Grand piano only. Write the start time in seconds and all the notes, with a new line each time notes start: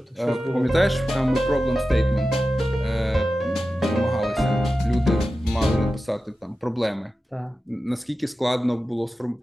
0.27 A#4
0.69 C5
0.95 C#5
1.09 D#5
1.28 B4
1.36 C5
1.76 D#5
1.90 C5
2.17 E5
2.32 C5
2.60 A#4
2.73 A#4
3.14 C5
3.40 C#5
3.82 G#3 C4 D#4 G4 D#5
3.96 C5
4.23 D#5
4.37 G#3 C4 D#4 G4 F5
5.06 G#3 C4 D#4 G4
5.62 G#3 C4 D#4 G4